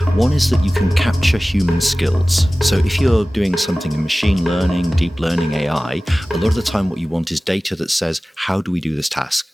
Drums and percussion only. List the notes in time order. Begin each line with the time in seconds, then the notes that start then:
0.07 cross-stick
0.22 shaker
0.53 kick, cross-stick, shaker
0.68 shaker
0.76 cross-stick
0.91 kick, shaker
0.99 cross-stick
1.13 shaker
1.23 kick
1.60 shaker
1.68 cross-stick
1.83 shaker
2.06 shaker
2.15 cross-stick
2.38 kick, shaker
2.52 shaker
2.61 cross-stick
2.75 kick, shaker
2.98 cross-stick, shaker
3.07 kick
3.45 shaker
3.54 cross-stick
3.68 shaker
3.76 cross-stick
3.91 shaker
4.23 kick, cross-stick, shaker
4.37 shaker
4.46 cross-stick
4.61 kick, shaker
4.69 cross-stick
4.84 shaker
4.92 kick
5.30 shaker
5.38 cross-stick
5.53 shaker
5.76 shaker
5.85 cross-stick
6.08 kick, shaker
6.22 shaker
6.31 cross-stick
6.45 kick, shaker
6.68 cross-stick, shaker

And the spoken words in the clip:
One is that you can capture human skills. So if you're doing something in machine learning, deep learning, AI, a lot of the time what you want is data that says, how do we do this task?